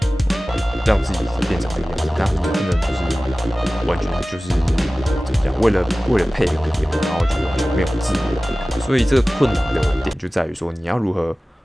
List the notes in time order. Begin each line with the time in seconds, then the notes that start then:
0.02 D4 D#4 A#4 C5, kick, closed hi-hat
0.20 kick, closed hi-hat
0.30 D#5, snare, closed hi-hat
0.48 A#1 F5
0.58 kick, closed hi-hat
0.86 C2, kick, closed hi-hat
1.14 A#1, closed hi-hat
1.42 snare, closed hi-hat
1.70 closed hi-hat
1.98 D#2, closed hi-hat
2.16 cross-stick
2.26 kick, closed hi-hat
2.44 D4 D#4 A#4 C5, closed hi-hat
2.54 D#5, snare, closed hi-hat
2.72 F5, kick
2.82 C2, cross-stick, closed hi-hat
3.11 closed hi-hat
3.38 A#1, closed hi-hat
3.57 D#5
3.66 D#5, snare, closed hi-hat
4.12 D#5, cross-stick
4.22 D#5, closed hi-hat
4.50 D#2, kick, closed hi-hat
4.68 kick, closed hi-hat
4.78 C2, snare, closed hi-hat
5.06 D4 D#4 A#4 C5, kick, closed hi-hat
5.24 C2
5.34 C2, kick, closed hi-hat
5.62 A#1, closed hi-hat
5.91 snare, closed hi-hat
6.19 closed hi-hat
6.46 D#2, closed hi-hat
6.64 cross-stick
6.74 kick, closed hi-hat
6.92 D4 D#4 A#4 C5, closed hi-hat
7.02 D#5, snare, closed hi-hat
7.20 F5, kick
7.30 C2, cross-stick, closed hi-hat
7.58 D4 D#4 A#4 C5, closed hi-hat
7.86 A#1, closed hi-hat
8.05 D#5
8.15 D#5, snare, closed hi-hat
8.43 F5, closed hi-hat
8.61 cross-stick
8.71 A#1, closed hi-hat
8.99 D4 D#4 A#4 C5, kick, closed hi-hat
9.16 kick, closed hi-hat
9.27 D#5, snare, closed hi-hat
9.45 A#1 F5
9.55 kick, closed hi-hat
9.83 C2, kick, closed hi-hat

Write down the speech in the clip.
让自己是变成那个样子，但你也不能就是完全就是怎么讲，为了为了配合别人，然后就是完全没有自我。所以这个困难的点就在于说，你要如何